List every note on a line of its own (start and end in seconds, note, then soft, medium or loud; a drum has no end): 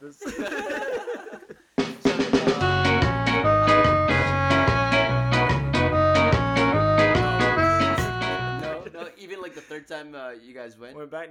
1.78 snare medium
2.05 snare medium
2.19 snare medium
2.33 snare medium
2.47 snare medium
2.60 2.96 F#1 loud
2.60 3.04 F#4 medium
2.60 crash medium
2.85 2.98 A#3 medium
2.85 2.98 C#4 medium
2.85 2.98 F#4 medium
2.85 2.98 A#4 medium
2.85 closed hi-hat medium
3.02 3.37 A#1 medium
3.02 3.43 C#4 medium
3.02 kick loud
3.02 cross-stick loud
3.26 3.39 A#3 medium
3.26 3.39 C#4 medium
3.26 3.40 C#4 medium
3.26 3.39 F#4 medium
3.26 3.40 F#4 medium
3.26 3.40 A#4 medium
3.26 closed hi-hat medium
3.43 3.79 G#1 loud
3.43 3.67 D#4 medium
3.43 3.49 G#4 soft
3.43 3.49 B4 soft
3.67 3.80 B3 medium
3.67 3.81 D#4 medium
3.67 4.10 D#4 loud
3.67 3.81 D#4 medium
3.67 3.81 G#4 medium
3.67 3.81 B4 loud
3.67 closed hi-hat medium
3.84 4.06 F#1 medium
3.84 kick loud
3.84 cross-stick loud
4.08 4.24 F1 medium
4.08 4.22 B3 medium
4.08 5.75 C#4 loud
4.08 4.22 D#4 medium
4.08 4.22 G#4 loud
4.08 4.22 G#4 medium
4.08 4.23 B4 medium
4.08 4.22 B4 loud
4.08 open hi-hat medium
4.26 4.61 F#1 loud
4.26 hi-hat pedal medium
4.50 4.63 C#4 medium
4.50 4.63 E4 medium
4.50 4.64 E4 medium
4.50 4.63 F#4 medium
4.50 4.64 A#4 loud
4.50 4.64 A#4 medium
4.50 closed hi-hat medium
4.68 5.03 A#1 medium
4.68 kick loud
4.68 cross-stick loud
4.91 5.04 C#4 medium
4.91 5.05 C#4 medium
4.91 5.05 E4 medium
4.91 5.05 F#4 medium
4.91 5.05 A#4 medium
4.91 5.06 A#4 medium
4.91 closed hi-hat medium
5.09 5.44 B1 loud
5.09 5.14 F#4 soft
5.09 5.14 B4 soft
5.09 muted clean electric guitar stroke soft
5.32 5.46 B3 loud
5.32 5.46 D#4 medium
5.32 5.46 F#4 medium
5.32 5.46 B4 medium
5.32 5.46 B4 loud
5.32 closed hi-hat medium
5.49 5.71 C#2 medium
5.49 kick loud
5.49 cross-stick loud
5.74 5.89 F1 medium
5.74 5.87 B3 loud
5.74 5.87 D#4 medium
5.74 5.88 F#4 loud
5.74 5.87 F#4 medium
5.74 5.88 B4 medium
5.74 5.88 B4 loud
5.74 closed hi-hat medium
5.90 6.27 F#1 medium
5.90 6.33 D#4 medium
6.15 6.28 A#3 medium
6.15 6.28 C#4 medium
6.15 6.29 C#4 medium
6.15 6.29 F#4 medium
6.15 6.29 A#4 medium
6.15 6.29 A#4 loud
6.15 closed hi-hat medium
6.32 6.68 A#1 loud
6.32 6.74 C#4 medium
6.32 kick loud
6.32 cross-stick loud
6.56 6.69 A#3 medium
6.56 6.70 C#4 medium
6.56 6.70 F#4 medium
6.56 6.70 A#4 medium
6.56 closed hi-hat loud
6.73 7.09 G#1 loud
6.73 7.16 D#4 medium
6.73 6.79 G#4 soft
6.73 6.79 B4 soft
6.98 7.11 B3 loud
6.98 7.11 D#4 medium
6.98 7.11 G#4 medium
6.98 7.12 G#4 loud
6.98 7.11 B4 loud
6.98 7.12 B4 loud
6.98 closed hi-hat medium
7.15 7.50 A#1 medium
7.15 7.56 F#4 loud
7.15 kick loud
7.15 cross-stick loud
7.39 7.52 B3 medium
7.39 7.52 D#4 medium
7.39 7.52 G#4 medium
7.39 7.53 G#4 medium
7.39 7.53 B4 loud
7.39 7.53 B4 medium
7.39 closed hi-hat loud
7.57 7.92 F#1 loud
7.57 7.95 E4 medium
7.80 7.93 C#4 medium
7.80 7.94 E4 medium
7.80 7.94 F#4 medium
7.80 7.94 A#4 loud
7.80 closed hi-hat medium
7.98 8.33 A#1 medium
7.98 9.00 F#4 loud
7.98 kick loud
7.98 cross-stick loud
8.21 8.34 C#4 medium
8.21 8.35 C#4 medium
8.21 8.35 E4 medium
8.21 8.35 F#4 medium
8.21 8.35 A#4 medium
8.21 8.35 A#4 loud
8.21 closed hi-hat medium
8.39 8.60 B1 loud
8.39 8.44 F#4 soft
8.39 8.44 B4 soft
8.63 8.78 C#2 medium
8.63 8.76 B3 medium
8.63 8.76 D#4 medium
8.63 8.76 F#4 medium
8.63 8.76 B4 loud
8.63 8.77 B4 medium
8.63 closed hi-hat medium
8.80 9.01 D#2 medium
8.80 kick loud
8.80 snare medium
8.94 snare medium
9.04 9.18 A#1 medium
9.04 9.17 B3 medium
9.04 9.17 D#4 medium
9.04 9.17 F#4 medium
9.04 9.17 B4 loud
9.04 9.18 B4 loud
9.04 snare loud